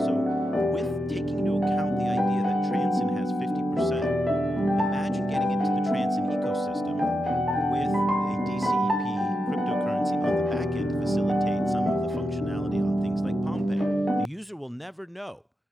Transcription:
Already playing: A1 G4 A4 D5 F#5
0.00 F#3 C4 D4 E5
0.26 F#5
0.53 E2 G4 D5
0.82 B2
1.10 D3
1.37 G3
1.62 F#5
1.91 B2
2.17 G2 B4 G5
2.44 D3 F#5
2.70 F#3 B4 G5
2.96 B3
3.50 D3
3.77 E2 G4 E5
4.02 B2 D5
4.27 D3 E5
4.56 G3
4.67 G5
4.79 A5
5.09 B2
5.34 G2 B4 G5
5.60 D3 F#5
5.86 E5
5.90 B3
6.18 D4
6.28 D5
6.44 B4
6.75 D3
6.99 E2 D5 G5
7.26 B2 F#5
7.48 A5
7.53 D3 G5
7.84 G3
7.94 B5
8.09 C6
8.39 B2
8.63 G2 F#5 B5
8.90 D3 A5
9.17 F#3 G5
9.47 B3
9.58 F#5
9.71 D5
10.00 D3
10.24 E2 G4 D5
10.53 B2
10.79 D3
11.05 G3
11.29 F#5
11.60 B2
11.86 E2 G4 E5
12.14 B2
12.41 D3
12.68 G3
13.26 B2
13.53 G2
13.81 D3 D5
14.07 B3 F#5

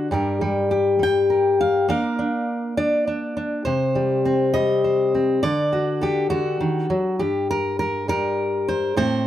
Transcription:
Already playing: D3 D4 D5
0.11 G2 G3 G4 A#4
0.41 G3
0.71 G4
0.99 G3 G5
1.30 A#4
1.61 F5
1.89 A#3 D4 A#4 F5
2.19 D4
2.77 D4 D5
3.07 D4
3.37 D4
3.65 C3 C5
3.95 G3
4.25 C4
4.54 G3 D#5
4.84 C5
5.15 C4
5.43 D3 D5
5.73 F#4
6.01 G4 A4
6.30 D3 F#4
6.61 D#3
6.90 F#3
7.19 G2 G4
7.51 A#4
7.79 A#4
8.08 G3 A#4
8.68 C5
8.96 A2 A3 C4 C5

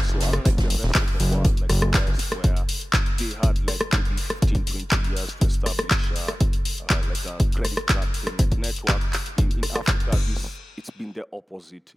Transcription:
0.08 F#1, closed hi-hat
0.21 snare, closed hi-hat, open hi-hat
0.33 cross-stick, closed hi-hat
0.45 F#1, kick, closed hi-hat
0.58 kick, snare, closed hi-hat
0.70 closed hi-hat, open hi-hat
0.83 E1, snare, closed hi-hat
0.94 kick, snare, clap, closed hi-hat, open hi-hat
1.08 closed hi-hat
1.20 F#1, closed hi-hat, open hi-hat
1.32 closed hi-hat
1.45 kick, closed hi-hat
1.57 closed hi-hat
1.69 F#1, cross-stick, closed hi-hat, open hi-hat
1.82 cross-stick, closed hi-hat
1.94 kick, snare, clap, closed hi-hat
2.07 F#1, closed hi-hat
2.19 closed hi-hat, open hi-hat
2.32 cross-stick, closed hi-hat
2.44 kick, closed hi-hat
2.57 closed hi-hat
2.69 open hi-hat
2.81 closed hi-hat
2.93 kick, clap, closed hi-hat
3.06 closed hi-hat
3.18 open hi-hat
3.31 closed hi-hat
3.43 kick, closed hi-hat
3.56 closed hi-hat
3.68 cross-stick, open hi-hat
3.81 cross-stick, closed hi-hat
3.93 kick, clap, closed hi-hat
4.05 closed hi-hat
4.17 open hi-hat
4.30 cross-stick, closed hi-hat
4.42 kick, closed hi-hat
4.55 kick, closed hi-hat
4.67 open hi-hat
4.80 closed hi-hat
4.91 kick, clap, closed hi-hat
5.04 closed hi-hat
5.17 open hi-hat
5.29 closed hi-hat
5.41 kick, closed hi-hat
5.54 closed hi-hat
5.66 cross-stick, open hi-hat
5.79 cross-stick, closed hi-hat
5.91 kick, clap, closed hi-hat
6.04 closed hi-hat
6.16 open hi-hat
6.28 cross-stick, closed hi-hat
6.41 kick, closed hi-hat
6.53 closed hi-hat
6.65 open hi-hat
6.78 closed hi-hat
6.90 kick, clap, closed hi-hat
7.03 closed hi-hat
7.15 open hi-hat
7.28 closed hi-hat
7.40 kick, closed hi-hat
7.52 closed hi-hat
7.65 cross-stick, open hi-hat
7.77 cross-stick, closed hi-hat
7.89 kick, clap, closed hi-hat
8.02 closed hi-hat
8.14 open hi-hat
8.27 cross-stick, closed hi-hat
8.39 kick, closed hi-hat
8.52 kick, closed hi-hat
8.64 open hi-hat
8.76 closed hi-hat
8.88 kick, clap, closed hi-hat
9.01 closed hi-hat
9.13 clap, open hi-hat
9.26 closed hi-hat
9.38 kick, closed hi-hat
9.51 closed hi-hat
9.63 cross-stick, open hi-hat
9.76 cross-stick, closed hi-hat
9.87 kick, clap, closed hi-hat
10.00 closed hi-hat
10.12 kick, crash

